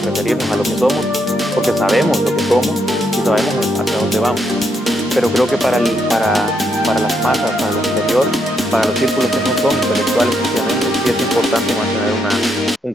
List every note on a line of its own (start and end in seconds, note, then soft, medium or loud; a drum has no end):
0.00 0.15 G2 medium
0.00 4.82 D3 medium
0.00 11.77 G3 medium
0.00 0.10 G3 medium
0.00 11.77 A#3 medium
0.00 0.15 A#3 medium
0.00 0.15 D4 medium
0.00 8.79 F4 medium
0.00 0.15 F4 medium
0.00 0.65 G4 medium
0.00 0.65 G4 loud
0.00 0.15 G4 medium
0.00 0.15 C5 medium
0.00 closed hi-hat soft
0.00 riser medium
0.15 0.22 G3 medium
0.15 open hi-hat loud
0.15 shaker medium
0.28 0.35 D#4 medium
0.28 closed hi-hat soft
0.28 shaker medium
0.40 0.59 G2 medium
0.40 0.47 G3 medium
0.40 0.59 A#3 medium
0.40 0.59 D4 medium
0.40 0.59 F4 medium
0.40 0.59 G4 medium
0.40 0.59 C5 loud
0.40 snare medium
0.40 closed hi-hat medium
0.40 shaker soft
0.53 0.60 G4 medium
0.53 closed hi-hat soft
0.65 0.77 G2 medium
0.65 0.72 G3 medium
0.65 0.77 A#3 medium
0.65 0.77 D4 medium
0.65 0.77 F4 medium
0.65 0.77 G4 medium
0.65 0.77 A#4 medium
0.65 open hi-hat loud
0.65 high conga medium
0.65 shaker medium
0.78 0.84 G3 medium
0.78 closed hi-hat soft
0.78 shaker soft
0.89 1.02 G2 medium
0.89 1.02 A#3 medium
0.89 1.02 D4 medium
0.89 1.02 F4 medium
0.89 0.97 G4 loud
0.89 1.02 G4 medium
0.89 1.02 A#4 loud
0.89 1.91 D5 loud
0.89 snare medium
0.89 closed hi-hat medium
0.89 shaker soft
1.02 1.09 G3 medium
1.02 closed hi-hat soft
1.14 1.22 A4 loud
1.14 open hi-hat loud
1.14 shaker medium
1.27 1.36 G1 medium
1.27 1.39 G2 medium
1.27 1.34 G3 medium
1.27 1.39 A#3 medium
1.27 1.39 D4 medium
1.27 1.39 F4 medium
1.27 1.39 G4 medium
1.27 1.39 A#4 medium
1.27 closed hi-hat soft
1.27 shaker medium
1.39 1.46 G3 medium
1.39 snare medium
1.39 closed hi-hat medium
1.39 high bongo medium
1.39 shaker soft
1.52 1.59 C5 medium
1.52 closed hi-hat soft
1.64 1.83 G2 medium
1.64 1.71 G3 medium
1.64 1.83 A#3 medium
1.64 1.83 D4 medium
1.64 1.83 F4 medium
1.64 1.83 G4 medium
1.64 1.83 A#4 loud
1.64 open hi-hat loud
1.64 high bongo medium
1.64 shaker loud
1.77 1.83 G3 medium
1.77 closed hi-hat soft
1.77 shaker medium
1.89 1.96 G4 loud
1.89 2.88 A#4 loud
1.89 snare medium
1.89 closed hi-hat medium
1.89 shaker soft
2.02 2.13 G2 medium
2.02 2.08 G3 medium
2.02 2.13 A#3 medium
2.02 2.13 D4 medium
2.02 2.13 F4 medium
2.02 2.13 G4 medium
2.02 2.13 C5 medium
2.02 closed hi-hat soft
2.14 2.21 G3 medium
2.14 open hi-hat loud
2.14 shaker medium
2.26 2.33 F4 medium
2.26 closed hi-hat soft
2.26 shaker medium
2.38 2.57 G2 medium
2.38 2.46 G3 medium
2.38 2.57 A#3 medium
2.38 2.57 D4 medium
2.38 2.57 F4 medium
2.38 2.57 G4 medium
2.38 2.57 C5 loud
2.38 snare medium
2.38 closed hi-hat medium
2.38 shaker soft
2.51 2.58 A4 medium
2.51 closed hi-hat soft
2.51 high bongo medium
2.63 2.75 G2 medium
2.63 2.70 G3 medium
2.63 2.75 A#3 medium
2.63 2.75 D4 medium
2.63 2.75 F4 medium
2.63 2.75 G4 medium
2.63 2.75 A#4 medium
2.63 open hi-hat loud
2.63 high conga medium
2.63 shaker loud
2.76 2.83 G3 medium
2.76 closed hi-hat soft
2.76 shaker medium
2.88 3.00 G2 medium
2.88 3.00 A#3 medium
2.88 3.00 D4 medium
2.88 3.00 F4 medium
2.88 2.95 G4 loud
2.88 3.00 G4 medium
2.88 3.11 A4 loud
2.88 3.00 A#4 loud
2.88 snare medium
2.88 closed hi-hat medium
2.88 shaker soft
3.01 3.07 G3 medium
3.01 open hi-hat medium
3.13 4.58 G4 loud
3.13 4.58 G4 medium
3.13 3.20 A4 medium
3.13 open hi-hat loud
3.13 shaker medium
3.25 3.37 G2 medium
3.25 3.32 G3 medium
3.25 3.37 A#3 medium
3.25 3.37 D4 medium
3.25 3.37 F4 medium
3.25 3.37 G4 medium
3.25 3.37 A#4 medium
3.25 closed hi-hat soft
3.25 shaker medium
3.37 3.45 G3 medium
3.37 snare medium
3.37 closed hi-hat medium
3.37 high bongo medium
3.37 shaker soft
3.50 3.57 C5 medium
3.50 closed hi-hat soft
3.62 3.81 G2 medium
3.62 3.70 G3 medium
3.62 3.81 A#3 medium
3.62 3.81 D4 medium
3.62 3.81 F4 medium
3.62 3.81 G4 medium
3.62 3.81 A#4 loud
3.62 open hi-hat loud
3.62 high bongo medium
3.62 shaker medium
3.75 3.82 G3 medium
3.75 closed hi-hat soft
3.75 shaker medium
3.87 3.94 A#4 medium
3.87 snare medium
3.87 closed hi-hat medium
3.87 shaker soft
4.00 4.10 G2 medium
4.00 4.07 G3 medium
4.00 4.10 A#3 medium
4.00 4.10 D4 medium
4.00 4.10 F4 medium
4.00 4.10 G4 medium
4.00 4.10 C5 medium
4.00 closed hi-hat soft
4.12 4.23 G2 medium
4.12 4.19 G3 medium
4.12 4.23 A#3 medium
4.12 4.23 D4 medium
4.12 4.23 F4 medium
4.12 4.23 G4 medium
4.12 4.23 A4 loud
4.12 open hi-hat loud
4.12 shaker medium
4.25 4.36 G2 medium
4.25 4.36 A#3 medium
4.25 4.36 D4 medium
4.25 4.36 F4 medium
4.25 4.36 G4 medium
4.25 4.31 A4 medium
4.25 4.36 C5 medium
4.25 closed hi-hat soft
4.25 shaker medium
4.37 4.44 G3 medium
4.37 snare medium
4.37 closed hi-hat medium
4.37 shaker soft
4.50 4.61 G2 loud
4.50 4.61 A#3 medium
4.50 4.61 D4 medium
4.50 4.61 F4 medium
4.50 4.56 G4 medium
4.50 4.61 G4 medium
4.50 4.61 A#4 loud
4.50 closed hi-hat soft
4.62 4.69 G3 medium
4.62 open hi-hat loud
4.62 high conga medium
4.62 shaker medium
4.74 4.81 G3 medium
4.74 closed hi-hat soft
4.74 shaker soft
4.86 4.98 G2 medium
4.86 11.77 D#3 medium
4.86 4.98 A#3 medium
4.86 4.98 D#4 medium
4.86 4.98 F4 medium
4.86 4.98 G4 medium
4.86 4.93 A#4 medium
4.86 4.98 A#4 medium
4.86 snare medium
4.86 closed hi-hat medium
4.86 shaker soft
4.99 5.06 D#4 medium
4.99 closed hi-hat soft
5.11 5.18 C5 medium
5.11 snare medium
5.11 open hi-hat loud
5.11 shaker medium
5.24 5.35 G2 medium
5.24 5.35 A#3 medium
5.24 5.31 D#4 medium
5.24 5.35 D#4 medium
5.24 5.35 F4 medium
5.24 5.35 G4 medium
5.24 5.35 A#4 medium
5.24 closed hi-hat soft
5.24 shaker medium
5.36 5.43 D#4 medium
5.36 snare medium
5.36 closed hi-hat medium
5.36 high bongo medium
5.36 shaker soft
5.49 5.55 D#5 medium
5.49 closed hi-hat soft
5.61 5.80 G2 medium
5.61 5.80 A#3 medium
5.61 5.68 D#4 medium
5.61 5.80 D#4 medium
5.61 5.80 F4 medium
5.61 5.80 G4 medium
5.61 5.80 A#4 loud
5.61 5.87 D5 medium
5.61 snare medium
5.61 open hi-hat loud
5.61 high bongo medium
5.61 shaker medium
5.73 5.80 D#4 medium
5.73 closed hi-hat soft
5.73 shaker medium
5.86 5.98 G2 medium
5.86 5.98 A#3 medium
5.86 5.98 D#4 medium
5.86 5.98 F4 medium
5.86 5.98 G4 medium
5.86 5.93 A#4 loud
5.86 5.98 A#4 medium
5.86 6.10 D#5 loud
5.86 snare medium
5.86 closed hi-hat medium
5.86 shaker soft
5.98 6.05 D#4 medium
5.98 closed hi-hat soft
6.10 6.17 C5 medium
6.10 6.37 G5 loud
6.10 snare medium
6.10 open hi-hat loud
6.10 shaker loud
6.23 6.34 G2 medium
6.23 6.34 A#3 medium
6.23 6.30 D#4 medium
6.23 6.34 D#4 medium
6.23 6.34 F4 medium
6.23 6.34 G4 medium
6.23 6.34 A#4 medium
6.23 closed hi-hat soft
6.23 shaker medium
6.35 6.42 D#4 medium
6.35 6.59 A5 loud
6.35 6.60 A5 loud
6.35 snare medium
6.35 closed hi-hat medium
6.35 shaker soft
6.48 6.55 D#5 medium
6.48 closed hi-hat soft
6.48 high bongo medium
6.60 6.79 G2 medium
6.60 6.79 A#3 medium
6.60 6.67 D#4 medium
6.60 6.79 D#4 medium
6.60 6.79 F4 medium
6.60 6.79 G4 medium
6.60 6.79 A#4 loud
6.60 7.11 G5 loud
6.60 snare medium
6.60 open hi-hat loud
6.60 high conga medium
6.60 shaker loud
6.73 6.79 D#4 medium
6.73 closed hi-hat soft
6.73 shaker medium
6.84 6.97 G2 medium
6.84 6.97 A#3 medium
6.84 6.97 D#4 medium
6.84 6.97 F4 medium
6.84 6.97 G4 medium
6.84 6.92 A#4 medium
6.84 6.97 A#4 medium
6.84 snare medium
6.84 closed hi-hat medium
6.84 shaker soft
6.98 7.04 D#4 medium
6.98 open hi-hat medium
7.10 7.17 C5 medium
7.10 7.61 F5 loud
7.10 snare medium
7.10 open hi-hat loud
7.10 shaker medium
7.22 7.34 G2 medium
7.22 7.34 A#3 medium
7.22 7.29 D#4 medium
7.22 7.34 D#4 medium
7.22 7.34 F4 medium
7.22 7.34 G4 medium
7.22 7.34 A#4 medium
7.22 closed hi-hat soft
7.22 shaker medium
7.34 7.41 D#4 medium
7.34 snare medium
7.34 closed hi-hat medium
7.34 high bongo medium
7.34 shaker soft
7.47 7.54 D#5 medium
7.47 closed hi-hat soft
7.59 7.78 G2 medium
7.59 7.78 A#3 medium
7.59 7.66 D#4 medium
7.59 7.78 D#4 medium
7.59 7.78 F4 medium
7.59 7.78 G4 medium
7.59 7.78 A#4 loud
7.59 8.58 D#5 loud
7.59 8.58 D#5 medium
7.59 snare medium
7.59 open hi-hat loud
7.59 high bongo medium
7.59 shaker medium
7.72 7.79 D#4 medium
7.72 closed hi-hat soft
7.72 shaker medium
7.84 7.96 G2 medium
7.84 7.96 A#3 medium
7.84 7.96 D#4 medium
7.84 7.96 F4 medium
7.84 7.96 G4 medium
7.84 7.91 A#4 loud
7.84 7.96 A#4 loud
7.84 snare medium
7.84 closed hi-hat medium
7.84 shaker soft
7.97 8.03 D#4 medium
7.97 closed hi-hat soft
8.09 8.16 C5 medium
8.09 snare medium
8.09 open hi-hat loud
8.09 shaker medium
8.21 8.33 G2 medium
8.21 8.33 A#3 medium
8.21 8.28 D#4 medium
8.21 8.33 D#4 medium
8.21 8.33 F4 medium
8.21 8.33 G4 medium
8.21 8.33 A#4 medium
8.21 closed hi-hat soft
8.21 shaker soft
8.33 8.41 D#4 medium
8.33 snare medium
8.33 closed hi-hat medium
8.33 shaker soft
8.46 8.53 D#5 medium
8.46 closed hi-hat soft
8.58 8.77 G2 medium
8.58 8.77 A#3 medium
8.58 8.65 D#4 medium
8.58 8.77 D#4 medium
8.58 8.77 F4 medium
8.58 8.77 G4 medium
8.58 8.77 A#4 loud
8.58 snare medium
8.58 open hi-hat loud
8.58 high conga medium
8.58 shaker medium
8.71 8.78 D#4 medium
8.71 closed hi-hat soft
8.71 shaker soft
8.83 8.95 G2 medium
8.83 8.95 A#3 medium
8.83 8.95 D#4 medium
8.83 11.78 D#4 medium
8.83 8.95 F4 medium
8.83 8.95 G4 medium
8.83 8.90 A#4 loud
8.83 8.95 A#4 loud
8.83 9.84 D#5 loud
8.83 snare medium
8.83 closed hi-hat medium
8.83 shaker soft
8.96 9.03 D#4 medium
8.96 snare medium
8.96 closed hi-hat soft
9.08 9.15 C5 medium
9.08 snare medium
9.08 open hi-hat loud
9.08 shaker medium
9.21 9.31 G2 medium
9.21 9.31 A#3 medium
9.21 9.27 D#4 medium
9.21 9.31 D#4 medium
9.21 9.31 F4 medium
9.21 9.31 G4 medium
9.21 9.31 A#4 medium
9.21 snare medium
9.21 closed hi-hat soft
9.21 shaker soft
9.33 9.45 G2 medium
9.33 9.45 A#3 medium
9.33 9.45 D#4 medium
9.33 9.45 F4 medium
9.33 9.45 G4 medium
9.33 9.40 A#4 loud
9.33 9.45 A#4 loud
9.33 snare medium
9.33 closed hi-hat loud
9.33 high bongo medium
9.33 shaker soft
9.46 9.52 D#4 medium
9.46 snare medium
9.46 closed hi-hat soft
9.57 9.65 C5 medium
9.57 snare loud
9.57 open hi-hat loud
9.57 high bongo medium
9.57 shaker medium
9.70 9.80 G2 medium
9.70 9.80 A#3 medium
9.70 9.80 D#4 medium
9.70 9.77 D#4 medium
9.70 9.80 F4 medium
9.70 9.80 G4 medium
9.70 9.80 A#4 medium
9.70 snare medium
9.70 closed hi-hat soft
9.70 shaker medium
9.82 9.94 G2 medium
9.82 9.94 A#3 medium
9.82 9.94 D#4 medium
9.82 9.94 F4 medium
9.82 9.94 G4 medium
9.82 9.89 A#4 loud
9.82 9.94 A#4 loud
9.82 10.33 C5 loud
9.82 10.34 C5 loud
9.82 snare medium
9.82 closed hi-hat loud
9.82 shaker soft
9.95 10.02 D#4 medium
9.95 snare medium
9.95 closed hi-hat soft
10.07 10.14 C5 medium
10.07 snare loud
10.07 open hi-hat loud
10.07 shaker medium
10.20 10.30 G2 medium
10.20 10.30 A#3 medium
10.20 10.27 D#4 medium
10.20 10.30 D#4 medium
10.20 10.30 F4 medium
10.20 10.30 G4 medium
10.20 10.30 A#4 medium
10.20 snare medium
10.20 closed hi-hat soft
10.20 shaker soft
10.32 10.44 G2 medium
10.32 10.44 A#3 medium
10.32 10.44 D#4 medium
10.32 10.44 F4 medium
10.32 10.44 G4 medium
10.32 10.39 A#4 loud
10.32 10.58 A#4 loud
10.32 10.44 A#4 loud
10.32 10.58 A#4 loud
10.32 snare loud
10.32 closed hi-hat medium
10.32 shaker soft
10.44 10.51 D#4 medium
10.44 snare medium
10.44 closed hi-hat soft
10.44 high bongo medium
10.56 11.81 G4 loud
10.56 11.81 G4 medium
10.56 10.64 C5 medium
10.56 snare loud
10.56 open hi-hat loud
10.56 high conga medium
10.56 shaker medium
10.69 10.80 G2 medium
10.69 10.80 A#3 medium
10.69 10.76 D#4 medium
10.69 10.80 D#4 medium
10.69 10.80 F4 medium
10.69 10.80 G4 medium
10.69 10.80 A#4 medium
10.69 snare medium
10.69 closed hi-hat soft
10.69 shaker soft
10.81 10.93 G2 medium
10.81 10.93 A#3 medium
10.81 10.93 D#4 medium
10.81 10.93 F4 medium
10.81 10.93 G4 medium
10.81 10.93 A#4 loud
10.81 10.89 A#4 loud
10.81 snare loud
10.81 closed hi-hat loud
10.81 shaker soft
10.94 11.01 D#4 medium
10.94 snare medium
10.94 open hi-hat medium
11.06 11.18 G2 medium
11.06 11.18 A#3 medium
11.06 11.18 D#4 medium
11.06 11.18 F4 medium
11.06 11.18 G4 medium
11.06 11.18 A#4 loud
11.06 11.13 A#4 loud
11.06 snare loud
11.06 open hi-hat loud
11.06 low conga medium
11.06 shaker medium
11.19 11.26 D#4 medium
11.19 snare medium
11.19 closed hi-hat soft
11.19 shaker medium
11.31 11.43 G2 medium
11.31 11.43 A#3 medium
11.31 11.43 D#4 medium
11.31 11.43 F4 medium
11.31 11.43 G4 medium
11.31 11.38 A#4 loud
11.31 11.43 A#4 loud
11.31 snare loud
11.31 closed hi-hat loud
11.31 high bongo medium
11.31 shaker soft
11.44 11.51 D#4 medium
11.44 snare medium
11.44 closed hi-hat soft
11.56 11.68 G2 medium
11.56 11.68 A#3 medium
11.56 11.68 D#4 medium
11.56 11.68 F4 medium
11.56 11.68 G4 medium
11.56 11.63 A#4 loud
11.56 11.68 A#4 medium
11.56 snare loud
11.56 open hi-hat loud
11.56 high bongo medium
11.56 shaker medium
11.69 11.75 D#4 medium
11.69 snare medium
11.69 closed hi-hat soft
11.69 shaker medium
11.81 11.93 G2 medium
11.81 11.93 A#3 medium
11.81 11.93 D#4 medium
11.81 11.93 F4 medium
11.81 11.93 G4 medium
11.81 11.93 A#4 loud
12.05 12.17 G2 medium
12.05 12.17 A#3 medium
12.05 12.17 D#4 medium
12.05 12.17 F4 medium
12.05 12.17 G4 medium
12.05 12.17 A#4 loud
12.30 12.42 G2 medium
12.30 12.42 A#3 medium
12.30 12.42 D#4 medium
12.30 12.42 F4 medium
12.30 12.42 G4 medium
12.30 12.42 A#4 loud
12.30 snare medium
12.43 snare medium
12.55 12.67 G2 medium
12.55 12.67 A#3 medium
12.55 12.67 D#4 medium
12.55 12.67 F4 medium
12.55 12.67 G4 medium
12.55 12.67 A#4 loud
12.68 snare medium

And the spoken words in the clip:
referirnos a lo que somos, porque sabemos lo que somos y sabemos hacia dónde vamos, ¿no? Pero creo que para, para, para las masas, para lo exterior, para los círculos que no son intelectuales propiamente, sí es importante mantener una, un